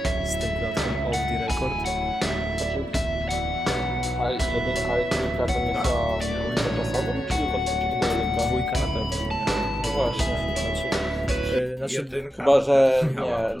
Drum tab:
HH |xxxxxxxx|xxxxxxxx|xxxxxxxx|xxxxxxxx|
SD |--o---o-|--o---o-|--o---o-|--o---o-|
BD |o---o---|o---o--o|o---o---|o---o--o|